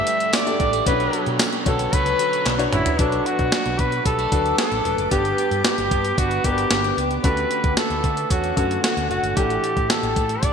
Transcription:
Already playing: overdriven electric guitar G2 D3 G3, grand piano G2 D4 G4 A4 D5 E5, clean electric guitar A3 D4, ambient pad A4 G5, flugelhorn E5
0.07 clean electric guitar G3, closed hi-hat
0.20 closed hi-hat
0.33 clean electric guitar D4, flugelhorn D5, snare, clap, closed hi-hat, tambourine
0.46 grand piano D4 G4 A4 D5, closed hi-hat
0.60 fretless electric bass A1, clean electric guitar G3, kick, closed hi-hat
0.73 clean electric guitar A3, closed hi-hat
0.86 fretless electric bass B1, overdriven electric guitar B2 F#3 B3, grand piano B2 C#4 F#4 B4 C#5, clean electric guitar F#3, flugelhorn B4, ambient pad B4 C#5 C#6, kick, closed hi-hat
0.93 grand piano D4
1.00 closed hi-hat
1.13 clean electric guitar F#3, closed hi-hat
1.26 fretless electric bass B2, closed hi-hat
1.39 overdriven electric guitar B2 F#3 B3, clean electric guitar C#4, snare, clap, closed hi-hat, tambourine
1.52 closed hi-hat
1.65 fretless electric bass B1, grand piano D3 F#4 B4 C#5, clean electric guitar F#3, flugelhorn A4, kick, closed hi-hat
1.79 closed hi-hat
1.91 fretless electric bass C#2, overdriven electric guitar B2 F#3, clean electric guitar C#4, flugelhorn B4, kick, closed hi-hat
1.98 overdriven electric guitar B3
2.06 closed hi-hat
2.19 clean electric guitar F#3, closed hi-hat
2.33 closed hi-hat
2.46 fretless electric bass B1, clean electric guitar D4, snare, clap, closed hi-hat
2.58 grand piano D4 F#4 B4 C#5, closed hi-hat
2.73 fretless electric bass A1, clean electric guitar C#4, flugelhorn E4, closed hi-hat, mid tom
2.86 closed hi-hat, floor tom
2.99 fretless electric bass B1, grand piano B2 D4 F#4 A4 B4, clean electric guitar F#3 D4, flugelhorn D4, ambient pad B4 A5 D6, kick, closed hi-hat
3.12 closed hi-hat
3.26 clean electric guitar F#3, flugelhorn F#4, closed hi-hat
3.39 fretless electric bass B1, kick, closed hi-hat
3.52 clean electric guitar D4, snare, closed hi-hat
3.66 fretless electric bass B1, closed hi-hat
3.79 fretless electric bass B2, clean electric guitar F#3, flugelhorn B4, kick, closed hi-hat
3.92 closed hi-hat
4.05 fretless electric bass B1, clean electric guitar G3, flugelhorn A4, kick, closed hi-hat
4.19 clean electric guitar A3, closed hi-hat
4.32 fretless electric bass D2, clean electric guitar F#3, grand piano D4 F#4 A4 B4, kick, closed hi-hat
4.46 closed hi-hat
4.58 clean electric guitar A3, flugelhorn A4, snare, closed hi-hat
4.72 fretless electric bass A1, closed hi-hat
4.85 fretless electric bass E1, clean electric guitar F#3, closed hi-hat
4.98 fretless electric bass F#1, closed hi-hat
5.11 fretless electric bass G1, grand piano G2 B3 D4 G4 B4, clean electric guitar B3 G4, flugelhorn G4, ambient pad G5, kick, closed hi-hat
5.25 closed hi-hat
5.38 clean electric guitar B3, closed hi-hat
5.51 fretless electric bass G2, closed hi-hat
5.64 flugelhorn G4, clean electric guitar G4, snare, closed hi-hat
5.78 fretless electric bass G1, closed hi-hat
5.91 fretless electric bass G2, clean electric guitar B3, kick, closed hi-hat
6.05 closed hi-hat
6.18 fretless electric bass G1, clean electric guitar D4, flugelhorn F#4, kick, closed hi-hat
6.31 closed hi-hat
6.44 fretless electric bass G1, clean electric guitar B3, grand piano B3 D4 G4 A#4, flugelhorn G4, kick, closed hi-hat
6.51 grand piano B4
6.58 closed hi-hat
6.71 fretless electric bass G1, clean electric guitar D4, snare, closed hi-hat
6.84 closed hi-hat
6.97 fretless electric bass C#2, clean electric guitar B3, closed hi-hat
7.11 closed hi-hat
7.23 fretless electric bass D2, grand piano D3 C#4 D4 F#4 A4, clean electric guitar A3 F#4, ambient pad A4 F#5, flugelhorn B4, kick, closed hi-hat
7.37 closed hi-hat
7.51 clean electric guitar A3, closed hi-hat
7.64 fretless electric bass D2, kick, closed hi-hat
7.77 clean electric guitar F#4, flugelhorn A4, snare, closed hi-hat
7.90 fretless electric bass D2, closed hi-hat
8.04 fretless electric bass D3, clean electric guitar A3, kick, closed hi-hat
8.17 closed hi-hat
8.30 fretless electric bass E2, clean electric guitar C#4, flugelhorn F#4, kick, closed hi-hat
8.44 closed hi-hat
8.56 fretless electric bass F#2, grand piano D3 C#4 F#4 A4, clean electric guitar A3, flugelhorn F#4, kick, closed hi-hat
8.71 closed hi-hat
8.84 clean electric guitar C#4, flugelhorn F#4, snare, closed hi-hat
8.97 fretless electric bass D2, closed hi-hat
9.10 fretless electric bass F#1, clean electric guitar A3, flugelhorn F#4, closed hi-hat
9.23 fretless electric bass G1, closed hi-hat
9.36 fretless electric bass A1, grand piano A2 D4 E4 G4 A4, clean electric guitar E3 G4, flugelhorn G4, ambient pad A4 G5, kick, closed hi-hat
9.50 closed hi-hat
9.63 clean electric guitar A3, closed hi-hat
9.77 fretless electric bass A2, kick, closed hi-hat
9.90 clean electric guitar G4, flugelhorn A4, snare, closed hi-hat
10.03 fretless electric bass A1, closed hi-hat
10.16 fretless electric bass A2, clean electric guitar A3, kick, closed hi-hat
10.29 closed hi-hat
10.43 fretless electric bass A1, clean electric guitar D4, flugelhorn D5, kick, closed hi-hat

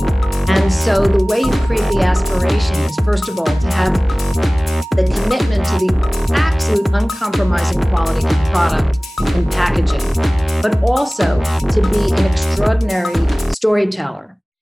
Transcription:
Already playing: ambient pad A#5
0.00 fm bass F#1
0.08 kick, cabasa
0.23 closed hi-hat, high woodblock
0.32 open hi-hat, cabasa
0.47 fm bass D#2, closed hi-hat, cabasa
0.56 kick, snare, cabasa
0.71 closed hi-hat
0.81 open hi-hat, cabasa
0.95 fm bass D#1, closed hi-hat, cabasa
1.05 kick, cabasa
1.19 closed hi-hat
1.29 open hi-hat, cabasa
1.44 fm bass D#1, open hi-hat, cabasa, high woodblock
1.53 kick, snare, cabasa
1.68 fm bass F#1
1.77 open hi-hat, cabasa
1.91 fm bass D#1, closed hi-hat, cabasa
2.02 fm bass D#1, kick, cabasa
2.16 closed hi-hat, high woodblock
2.26 open hi-hat, cabasa
2.40 fm bass D#2, closed hi-hat, cabasa
2.50 kick, snare, cabasa
2.64 closed hi-hat
2.74 open hi-hat, cabasa
2.89 closed hi-hat, cabasa
2.98 kick, cabasa
3.13 closed hi-hat
3.22 open hi-hat, cabasa, high woodblock
3.37 closed hi-hat, cabasa
3.46 kick, snare, cabasa, high woodblock
3.61 fm bass D#2
3.71 open hi-hat, cabasa
3.85 fm bass F#1, closed hi-hat, cabasa
3.95 kick, cabasa
4.09 snare, closed hi-hat, high woodblock
4.19 open hi-hat, cabasa
4.34 fm bass D#2, closed hi-hat, cabasa
4.43 kick, snare, cabasa
4.58 closed hi-hat
4.67 open hi-hat, cabasa
4.82 closed hi-hat, cabasa
4.92 kick, cabasa
5.06 fm bass D#1, closed hi-hat
5.16 open hi-hat, cabasa
5.31 open hi-hat, cabasa, high woodblock
5.40 kick, snare, cabasa
5.55 fm bass D#2, closed hi-hat
5.64 open hi-hat, cabasa
5.79 closed hi-hat, cabasa
5.89 fm bass D#1, kick, cabasa
6.03 closed hi-hat, high woodblock
6.13 open hi-hat, cabasa
6.27 fm bass D#2, closed hi-hat, cabasa
6.37 kick, snare, cabasa
6.52 closed hi-hat
6.61 open hi-hat, cabasa
6.76 closed hi-hat, cabasa
6.85 kick, cabasa
7.00 closed hi-hat
7.10 open hi-hat, cabasa, high woodblock
7.24 closed hi-hat, cabasa
7.34 kick, snare, cabasa, high woodblock
7.49 fm bass D#2
7.58 open hi-hat, cabasa
7.72 fm bass F#1, closed hi-hat, cabasa
7.82 kick, cabasa
7.97 closed hi-hat, high woodblock
8.06 open hi-hat, cabasa
8.21 fm bass D#2, closed hi-hat, cabasa
8.30 kick, snare, cabasa
8.45 closed hi-hat
8.55 open hi-hat, cabasa
8.69 fm bass D#1, closed hi-hat, cabasa
8.79 kick, cabasa
8.94 closed hi-hat
9.03 open hi-hat, cabasa
9.18 fm bass D#1, open hi-hat, cabasa, high woodblock
9.27 kick, snare, cabasa
9.42 fm bass F#1
9.51 open hi-hat, cabasa
9.66 fm bass D#1, closed hi-hat, cabasa
9.76 fm bass D#1, kick, cabasa
9.90 closed hi-hat, high woodblock
10.00 open hi-hat, cabasa
10.14 fm bass D#2, closed hi-hat, cabasa
10.24 kick, snare, cabasa
10.39 closed hi-hat
10.48 open hi-hat, cabasa
10.63 closed hi-hat, cabasa
10.72 kick, cabasa
10.87 closed hi-hat
10.96 open hi-hat, cabasa, high woodblock
11.11 closed hi-hat, cabasa
11.21 kick, snare, cabasa, high woodblock
11.35 fm bass D#2
11.45 open hi-hat, cabasa
11.59 fm bass F#1, closed hi-hat, cabasa
11.69 kick, cabasa
11.84 snare, closed hi-hat, high woodblock
11.93 open hi-hat, cabasa
12.08 fm bass D#2, closed hi-hat, cabasa
12.17 kick, snare, cabasa
12.32 closed hi-hat
12.42 open hi-hat, cabasa
12.57 fm bass F#1, closed hi-hat, cabasa
12.66 kick, cabasa
12.81 closed hi-hat
12.90 open hi-hat, cabasa
13.05 open hi-hat, cabasa, high woodblock
13.15 fm bass D#1, kick, snare, cabasa
13.29 snare, closed hi-hat
13.39 open hi-hat, cabasa

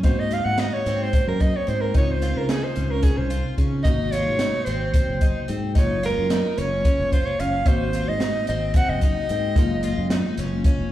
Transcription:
0.03 fingered electric bass G#2, tine electric piano A#3 C4 F#4, twelve-string acoustic guitar D#4, soprano saxophone C5, kick, closed hi-hat
0.19 soprano saxophone D#5
0.31 twelve-string acoustic guitar F4, soprano saxophone F5, snare, closed hi-hat
0.45 fingered electric bass G#2, soprano saxophone F#5
0.58 twelve-string acoustic guitar D#4, soprano saxophone D#5, snare, closed hi-hat
0.73 soprano saxophone C#5
0.86 fingered electric bass G#2, twelve-string acoustic guitar C4, snare, closed hi-hat
1.03 soprano saxophone C5
1.13 twelve-string acoustic guitar C4, kick, closed hi-hat
1.28 fingered electric bass F#2, soprano saxophone A#4
1.40 twelve-string acoustic guitar D#4, soprano saxophone D#5, kick, closed hi-hat
1.57 soprano saxophone C#5
1.67 fingered electric bass G#2, twelve-string acoustic guitar C4, soprano saxophone C5, closed hi-hat
1.81 soprano saxophone A#4
1.94 fingered electric bass C#2, tine electric piano C4 D#4 F4, twelve-string acoustic guitar D#4, soprano saxophone C#5, kick, closed hi-hat
2.11 soprano saxophone C5
2.22 twelve-string acoustic guitar F4, snare, closed hi-hat
2.36 fingered electric bass C#3, soprano saxophone A#4
2.49 twelve-string acoustic guitar D#4, soprano saxophone G#4, snare, closed hi-hat
2.63 soprano saxophone C5
2.76 fingered electric bass C#2, twelve-string acoustic guitar C#4, closed hi-hat
2.91 soprano saxophone A#4
3.03 twelve-string acoustic guitar C#4, soprano saxophone G#4, kick, closed hi-hat
3.17 fingered electric bass C2, soprano saxophone C5
3.30 twelve-string acoustic guitar F4, closed hi-hat
3.58 fingered electric bass C#3, twelve-string acoustic guitar C#4, kick, closed hi-hat
3.83 fingered electric bass G#1, tine electric piano C3 A#3, twelve-string acoustic guitar D#4, soprano saxophone D#5, kick, closed hi-hat
3.88 tine electric piano F#4
4.11 twelve-string acoustic guitar F4, soprano saxophone C#5, snare, closed hi-hat
4.26 fingered electric bass G#2
4.39 twelve-string acoustic guitar D#4, snare, closed hi-hat
4.65 fingered electric bass G#1, twelve-string acoustic guitar C4, soprano saxophone C5, closed hi-hat
4.94 twelve-string acoustic guitar C4, kick, closed hi-hat
5.08 fingered electric bass F#1
5.21 twelve-string acoustic guitar D#4, kick, closed hi-hat
5.48 fingered electric bass G#2, twelve-string acoustic guitar C4, closed hi-hat
5.75 fingered electric bass F#1, tine electric piano G#3 A#3 F4, twelve-string acoustic guitar D#4, soprano saxophone C#5, kick, closed hi-hat
6.03 twelve-string acoustic guitar F4, soprano saxophone A#4, snare, closed hi-hat
6.18 fingered electric bass F#2
6.30 twelve-string acoustic guitar D#4, snare, closed hi-hat
6.58 fingered electric bass F#1, twelve-string acoustic guitar C#4, soprano saxophone C#5, closed hi-hat
6.85 twelve-string acoustic guitar C#4, kick, closed hi-hat
6.99 fingered electric bass F1
7.12 twelve-string acoustic guitar F4, soprano saxophone C5, kick, closed hi-hat
7.26 soprano saxophone C#5
7.40 fingered electric bass F#1, twelve-string acoustic guitar C#4, soprano saxophone F5, closed hi-hat
7.65 fingered electric bass G#1, tine electric piano A#3 C4 F#4, twelve-string acoustic guitar D#4, soprano saxophone C5, kick, closed hi-hat
7.93 twelve-string acoustic guitar F4, snare, closed hi-hat
8.08 fingered electric bass G#2, soprano saxophone D#5
8.20 twelve-string acoustic guitar D#4, snare, closed hi-hat
8.47 fingered electric bass G#1, twelve-string acoustic guitar C4, soprano saxophone D#5, closed hi-hat
8.74 twelve-string acoustic guitar C4, soprano saxophone F#5, kick, closed hi-hat
8.89 fingered electric bass F#1, soprano saxophone D#5
9.01 twelve-string acoustic guitar D#4, kick, closed hi-hat
9.29 fingered electric bass G#2, twelve-string acoustic guitar C4, closed hi-hat
9.55 fingered electric bass F#1, tine electric piano G#3 A#3 F4, twelve-string acoustic guitar D#4, kick, closed hi-hat
9.83 twelve-string acoustic guitar F4, closed hi-hat
9.98 fingered electric bass F#2
10.10 twelve-string acoustic guitar D#4, snare, closed hi-hat
10.37 fingered electric bass F#1, twelve-string acoustic guitar C#4, snare, closed hi-hat
10.64 twelve-string acoustic guitar C#4, kick, closed hi-hat
10.79 fingered electric bass F1

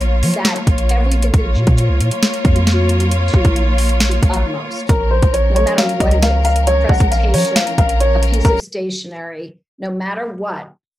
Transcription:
Already playing: 808-style bass A#1, string section A#3 F4 C#5
0.01 closed hi-hat
0.23 808-style bass F3, open hi-hat
0.34 closed hi-hat
0.45 snare, closed hi-hat
0.56 closed hi-hat
0.67 808-style bass A#1, kick, closed hi-hat
0.78 closed hi-hat
0.89 closed hi-hat
1.11 closed hi-hat
1.22 closed hi-hat
1.34 808-style bass A#1, string section A#3 F4 C#5, kick, closed hi-hat
1.56 808-style bass A#2
1.67 808-style bass A#2, kick, closed hi-hat
1.78 closed hi-hat
1.89 808-style bass C#2
2.00 808-style bass A#2, closed hi-hat
2.11 closed hi-hat
2.23 snare, closed hi-hat
2.34 closed hi-hat
2.45 808-style bass F2, kick, closed hi-hat
2.56 closed hi-hat
2.67 snare, closed hi-hat
2.89 closed hi-hat
3.00 closed hi-hat
3.11 closed hi-hat
3.34 808-style bass A#1, kick
3.45 808-style bass A#1, kick, closed hi-hat
3.56 closed hi-hat
3.78 open hi-hat
3.89 closed hi-hat
4.00 snare, closed hi-hat
4.11 closed hi-hat
4.23 808-style bass A#1, kick, closed hi-hat
4.34 closed hi-hat
4.89 808-style bass A#1, string section F3 C#4 A#4, grand piano A#4, kick, closed hi-hat
5.11 grand piano C5
5.22 808-style bass A#1, kick, closed hi-hat
5.34 grand piano C#5, closed hi-hat
5.56 grand piano C#5, closed hi-hat
5.67 closed hi-hat
5.78 grand piano F5, snare, closed hi-hat
5.89 closed hi-hat
6.00 808-style bass C#2, grand piano D#5, kick, closed hi-hat
6.11 closed hi-hat
6.22 grand piano F5, snare, closed hi-hat
6.45 grand piano F5, closed hi-hat
6.56 closed hi-hat
6.67 grand piano C#5, closed hi-hat
6.89 808-style bass A#1, grand piano F#5, kick
7.00 808-style bass A#1, kick, closed hi-hat
7.11 grand piano F5, closed hi-hat
7.34 808-style bass F3, grand piano C#5, open hi-hat
7.45 closed hi-hat
7.56 grand piano F5, snare, closed hi-hat
7.67 closed hi-hat
7.78 808-style bass A#1, grand piano F5, kick, closed hi-hat
7.89 closed hi-hat
8.00 grand piano C#5, closed hi-hat
8.23 closed hi-hat
8.34 closed hi-hat
8.45 808-style bass A#1, grand piano A#4, kick, closed hi-hat

